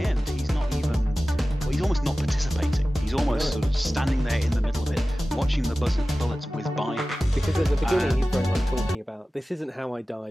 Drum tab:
CC |----------------|----------------|----------------|----------------|
RD |----------------|----------------|----------------|----------------|
HH |x-oxx-oxx-oxxxox|x-oxx-oox-oxx-ox|x-oxx-oxx-oxxxox|x-oxx-oo--------|
TB |x-x-x-x-x-x-x-x-|x-x-x-x-x-x-x-x-|x-x-x-x-x-x-x-x-|x-x-x-x---------|
SH |x-xxx-xxx-xxx-xx|x-xxx-xxx-xxx-xx|x-xxx-xxx-xxx-xx|x-xxx-xx--------|
CP |----------------|----------------|----------------|--------------xx|
SD |-o--oo-o----o--o|----oo-o--o-o---|-o--oo-o----o--o|----oooo--------|
BD |o---o---o---o---|o---o---o-o-o---|o---o---o---o---|o---o-----------|

CC |x---------------|
RD |x---x---x---x---|
HH |xxoxxxoxxxoxxxox|
TB |x-x-x-x-x-x-x-x-|
SH |x-xxx-xxx-xxx-xx|
CP |----------------|
SD |-o--oo-o----o--o|
BD |o---o---o---o---|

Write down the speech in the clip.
end, he's not even. Well, he's almost not participating. He's almost No. sort of standing there in the middle of it, watching the buzz- bullets whiz by him. Because at the beginning, Um, he's very much talking about this isn't how I die